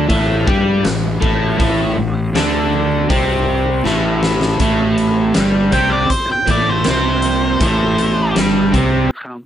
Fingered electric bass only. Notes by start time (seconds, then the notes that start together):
0.10 A1
0.47 G2
0.86 A1
1.23 A1
1.59 A1
1.97 A1
2.33 D2
3.10 C2
3.86 A1
4.60 A1
5.36 G1
5.73 C2
6.10 muted fingered electric bass stroke
6.47 A1
6.87 C2
7.61 A1
8.36 G1
8.74 C2